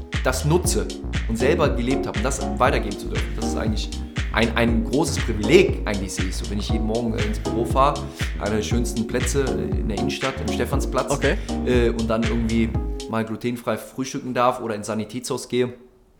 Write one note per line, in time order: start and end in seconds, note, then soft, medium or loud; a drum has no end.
0.00 0.38 B3 medium
0.00 0.38 D#4 medium
0.00 0.38 E4 medium
0.00 0.38 G#4 loud
0.14 kick loud
0.14 clap loud
0.28 0.60 D#2 loud
0.39 open hi-hat medium
0.64 0.75 D#2 loud
0.64 1.37 G#3 medium
0.64 1.37 C#4 medium
0.64 1.37 F4 medium
0.64 1.37 F#4 medium
0.64 kick loud
0.90 open hi-hat loud
1.03 1.36 A#1 medium
1.15 kick loud
1.15 clap loud
1.40 1.60 D#2 medium
1.40 1.88 G#3 medium
1.40 1.88 C#4 medium
1.40 1.88 F4 medium
1.40 1.88 F#4 loud
1.40 open hi-hat medium
1.65 1.76 D#2 medium
1.65 kick loud
1.91 2.01 D#1 medium
1.91 2.02 G#3 loud
1.91 2.02 C#4 medium
1.91 2.02 F4 medium
1.91 2.02 F#4 loud
1.91 open hi-hat loud
2.16 kick loud
2.16 clap loud
2.30 2.62 A#1 medium
2.41 2.53 G#3 medium
2.41 2.53 C#4 medium
2.41 2.53 F4 medium
2.41 2.53 F#4 medium
2.41 open hi-hat medium
2.66 2.77 C2 loud
2.66 3.39 A#3 medium
2.66 3.39 D4 medium
2.66 3.39 D#4 medium
2.66 3.39 F4 medium
2.66 kick loud
2.91 open hi-hat loud
3.05 3.38 G1 medium
3.17 kick loud
3.17 clap loud
3.42 3.62 C2 medium
3.42 4.65 A#3 medium
3.42 4.65 D4 medium
3.42 4.65 D#4 medium
3.42 4.65 G4 loud
3.42 open hi-hat medium
3.67 3.78 C2 medium
3.67 kick loud
3.92 4.03 C2 medium
3.92 open hi-hat loud
4.17 kick loud
4.17 clap loud
4.31 4.64 C2 loud
4.43 open hi-hat medium
4.68 4.78 A#1 loud
4.68 5.41 C4 medium
4.68 5.41 C#4 medium
4.68 5.41 D#4 medium
4.68 5.41 G#4 medium
4.68 kick loud
4.93 open hi-hat loud
5.07 5.39 F2 medium
5.18 kick loud
5.18 clap loud
5.43 5.63 A#1 medium
5.43 6.67 C4 medium
5.43 6.67 C#4 medium
5.43 6.67 D#4 medium
5.43 6.67 A#4 loud
5.43 open hi-hat medium
5.69 5.79 A#1 medium
5.69 kick loud
5.94 6.04 A#1 medium
5.94 open hi-hat loud
6.19 kick loud
6.19 clap loud
6.33 6.65 A#1 loud
6.44 open hi-hat medium
6.70 6.80 C#2 loud
6.70 7.42 B3 medium
6.70 7.42 D#4 medium
6.70 7.42 E4 medium
6.70 7.42 F#4 medium
6.70 kick loud
6.95 open hi-hat medium
7.09 7.41 G#1 medium
7.20 kick loud
7.20 clap loud
7.45 7.65 C#2 medium
7.45 8.45 B3 medium
7.45 8.45 D#4 medium
7.45 8.45 E4 medium
7.45 8.45 G#4 loud
7.45 open hi-hat medium
7.70 7.81 C#2 medium
7.70 kick loud
7.96 8.06 C#2 medium
7.96 open hi-hat medium
8.21 kick loud
8.21 clap loud
8.35 8.67 D#2 loud
8.46 open hi-hat medium
8.71 8.82 D#2 loud
8.71 9.44 G#3 medium
8.71 9.44 C#4 medium
8.71 9.44 F4 medium
8.71 9.44 F#4 medium
8.71 kick loud
8.96 open hi-hat loud
9.10 9.43 A#1 medium
9.22 kick loud
9.22 clap loud
9.35 kick medium
9.47 9.67 D#2 medium
9.47 9.95 G#3 medium
9.47 9.95 C#4 medium
9.47 9.95 F4 medium
9.47 9.95 F#4 medium
9.47 open hi-hat medium
9.72 9.92 C#2 loud
9.72 kick loud
9.97 10.08 D#2 medium
9.97 10.09 G#3 loud
9.97 10.09 C#4 medium
9.97 10.09 F4 medium
9.97 10.09 F#4 loud
9.97 open hi-hat loud
10.22 clap loud
10.36 10.69 D#2 medium
10.48 10.60 G#3 medium
10.48 10.60 C#4 medium
10.48 10.60 F4 medium
10.48 10.60 F#4 medium
10.48 open hi-hat medium
10.73 10.83 C2 loud
10.73 11.46 A#3 medium
10.73 11.46 D4 medium
10.73 11.46 D#4 medium
10.73 11.46 F4 medium
10.73 kick loud
10.98 open hi-hat loud
11.12 11.44 G1 medium
11.23 kick loud
11.23 clap loud
11.48 11.68 C2 medium
11.48 12.72 A#3 medium
11.48 12.72 D4 medium
11.48 12.72 D#4 medium
11.48 12.72 G4 loud
11.48 open hi-hat medium
11.74 11.84 C2 medium
11.74 kick loud
11.99 12.09 C2 medium
11.99 open hi-hat loud
12.24 kick loud
12.24 clap loud
12.38 12.70 C2 loud
12.49 open hi-hat medium
12.75 12.85 A#1 loud
12.75 13.11 C4 medium
12.75 13.11 C#4 medium
12.75 13.11 D#4 medium
12.75 13.11 G#4 medium
12.75 kick loud
13.00 open hi-hat loud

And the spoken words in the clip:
das nutze und selber gelebt habe und das weitergeben zu dürfen. Das ist eigentlich ein, ein großes Privileg, eigentlich sehe ich so. Wenn ich jeden Morgen äh, ins Büro fahre, einer der schönsten Plätze äh, in der Innenstadt, im Stephansplatz, Okay. äh, und dann irgendwie mal glutenfrei frühstücken darf oder ins Sanitätshaus gehe